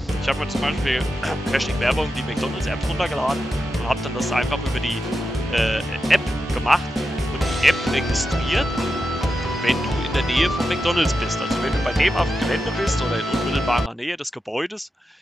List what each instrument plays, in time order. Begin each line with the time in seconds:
0.09 picked electric bass G1, distorted electric guitar G2, overdriven electric guitar G2 D3 G3 B3 D4 G4, kick, closed hi-hat
0.32 picked electric bass G1, distorted electric guitar G3, closed hi-hat
0.55 picked electric bass G1, distorted electric guitar D4, snare, closed hi-hat
0.78 picked electric bass G1, distorted electric guitar B3, kick, closed hi-hat
1.00 picked electric bass G1, overdriven electric guitar G2 D3 G3 B3 D4 G4, distorted electric guitar D4, kick, closed hi-hat
1.23 picked electric bass G1, distorted electric guitar B3, closed hi-hat
1.46 picked electric bass G1, distorted electric guitar G3, snare, closed hi-hat
1.69 picked electric bass G1, distorted electric guitar D4, kick, closed hi-hat
1.80 snare
1.91 picked electric bass D2, overdriven electric guitar D3 A3 D4 F#4, distorted electric guitar D3, kick, closed hi-hat
2.14 picked electric bass D2, distorted electric guitar F#3, closed hi-hat
2.37 picked electric bass D2, distorted electric guitar D4, snare, closed hi-hat
2.59 picked electric bass D2, distorted electric guitar A3, kick, closed hi-hat
2.82 picked electric bass D2, overdriven electric guitar D3 A3 D4 F#4, distorted electric guitar D4, kick, closed hi-hat
3.05 picked electric bass D2, distorted electric guitar A3, closed hi-hat
3.27 picked electric bass D2, distorted electric guitar F#3, snare, closed hi-hat
3.51 picked electric bass D2, distorted electric guitar D4, kick, closed hi-hat
3.73 picked electric bass A1, distorted electric guitar A2, overdriven electric guitar A2 E3 A3 C#4 E4, kick, closed hi-hat
3.97 picked electric bass A1, distorted electric guitar A3, closed hi-hat
4.20 picked electric bass A1, distorted electric guitar E4, snare, closed hi-hat
4.43 picked electric bass A1, distorted electric guitar C#4, kick, closed hi-hat
4.66 picked electric bass A1, overdriven electric guitar A2 E3 A3 C#4 E4, distorted electric guitar E4, kick, closed hi-hat
4.89 picked electric bass A1, distorted electric guitar C#4, closed hi-hat
5.01 snare
5.12 picked electric bass A1, distorted electric guitar A3, snare, closed hi-hat
5.35 picked electric bass E2, distorted electric guitar E4, kick, closed hi-hat
5.57 picked electric bass D2, overdriven electric guitar D3 A3 D4 F#4, distorted electric guitar D3, kick, closed hi-hat
5.80 picked electric bass D2, distorted electric guitar A3, closed hi-hat
6.03 picked electric bass D2, distorted electric guitar F#4, snare, closed hi-hat
6.27 picked electric bass D2, distorted electric guitar D4, kick, closed hi-hat
6.49 picked electric bass D2, overdriven electric guitar D3 A3 D4 F#4, distorted electric guitar F#4, kick, closed hi-hat
6.71 picked electric bass D2, distorted electric guitar D4, closed hi-hat
6.95 picked electric bass D2, distorted electric guitar A3, snare, closed hi-hat
7.18 picked electric bass D2, distorted electric guitar F#4, kick, closed hi-hat
7.40 picked electric bass E1, distorted electric guitar E2 B2 E3, overdriven electric guitar E2 B2 E3 G3 B3 E4, honky-tonk piano G4 B4 E5, lead electric guitar E5, kick, crash
7.65 honky-tonk piano G4 B4
7.86 picked electric bass E1, honky-tonk piano G4 B4 E5, lead electric guitar G5, snare, crash
8.09 distorted electric guitar E2 B2 E3, honky-tonk piano G4 B4 C#5, kick
8.21 lead electric guitar F#5
8.31 overdriven electric guitar E2 B2 E3 G3 B3 E4, picked electric bass E2, honky-tonk piano G4 B4 E5, lead electric guitar E5, kick, crash
8.54 picked electric bass E1, honky-tonk piano G4 B4 E5, kick
8.75 picked electric bass E1, distorted electric guitar E2 B2, honky-tonk piano G4 B4 E5, lead electric guitar E5, snare, crash
8.80 distorted electric guitar E3
9.00 picked electric bass E1, honky-tonk piano G4 B4 E5
9.22 picked electric bass E1, overdriven electric guitar E2 B2 E3 G3 B3 E4, distorted electric guitar E2 B2 E3, honky-tonk piano G4 B4 E5, lead electric guitar B4, kick, crash
9.45 honky-tonk piano G4 B4 E5, lead electric guitar B4
9.68 picked electric bass E1, honky-tonk piano G4 B4 C#5, snare, crash
9.89 distorted electric guitar B2 E3, honky-tonk piano G4 B4 E5, lead electric guitar A4, kick
9.94 distorted electric guitar E2
10.13 overdriven electric guitar E2 B2 E3 G3 B3 E4, picked electric bass E2, honky-tonk piano G4 B4 E5, lead electric guitar B4, kick, crash
10.36 picked electric bass E1, honky-tonk piano G4 B4 D5, lead electric guitar D5, kick
10.58 picked electric bass E1, distorted electric guitar E2 B2, honky-tonk piano G4 B4 E5, lead electric guitar E5, snare, crash
10.62 distorted electric guitar E3
10.82 picked electric bass E1, honky-tonk piano G4 B4 E5
11.04 picked electric bass A1, overdriven electric guitar A2 E3 A3 C#4 E4, distorted electric guitar A2 E3, honky-tonk piano A4 C#5 E5, lead electric guitar E5, kick, crash
11.08 distorted electric guitar A3
11.27 honky-tonk piano A4 C#5 G5, lead electric guitar E5
11.50 picked electric bass A1, honky-tonk piano A4 C#5 E5, snare, crash
11.73 distorted electric guitar A2 E3 A3, honky-tonk piano A4 C#5 E5, lead electric guitar G5, kick
11.95 overdriven electric guitar A2 E3 A3 C#4 E4, picked electric bass A2, honky-tonk piano A4 C#5 F#5, lead electric guitar A5, kick, crash
12.19 picked electric bass A1, honky-tonk piano A4 C#5 E5, kick
12.29 lead electric guitar A5
12.41 picked electric bass A1, distorted electric guitar A2 E3 A3, honky-tonk piano A4 C#5 E5, snare, crash
12.65 picked electric bass A1, honky-tonk piano A4 C#5 E5
12.75 lead electric guitar E5
12.86 picked electric bass A1, distorted electric guitar A2 E3 A3, overdriven electric guitar A2 E3 A3 C#4 E4, honky-tonk piano A4 C#5 E5, kick, crash
13.11 honky-tonk piano A4 C#5
13.33 picked electric bass A1, honky-tonk piano A4 C#5 E5, snare, crash
13.54 distorted electric guitar A2 E3 A3, honky-tonk piano A4 C#5 E5, lead electric guitar E5, kick
13.78 overdriven electric guitar A2 E3 A3 C#4 E4, picked electric bass A2, honky-tonk piano A4 C#5 E5, kick, crash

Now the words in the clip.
ich habe mir zum Beispiel Hashtag Werbung die McDonalds-App runtergeladen und habe dann das einfach über die äh, App gemacht und die App registriert, wenn du in der Nähe vom McDonalds bist. Also wenn du bei dem auf dem Gelände bist oder in unmittelbarer Nähe des Gebäudes,